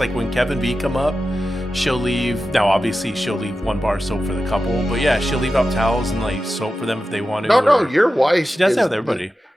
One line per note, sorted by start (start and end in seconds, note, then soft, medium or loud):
0.00 3.57 F#1 medium
0.00 3.59 F#3 medium
0.00 3.61 C#4 medium
0.00 3.62 C#4 medium
0.00 3.62 G#4 medium
0.00 3.61 A#4 medium
0.00 3.63 C#5 medium
0.00 3.62 D#5 medium
3.60 6.35 F#1 medium
3.60 7.87 F#3 medium
3.60 7.88 F#3 medium
3.60 7.90 C#4 medium
3.76 8.03 C#4 medium
3.91 8.08 G#4 medium
4.03 8.07 A#4 medium
4.18 8.07 D#5 medium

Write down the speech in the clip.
Like when Kevin B come up, she'll leave. Now, obviously, she'll leave one bar of soap for the couple, but yeah, she'll leave out towels and like soap for them if they want to. No, no, your wife. she does is that with the- everybody.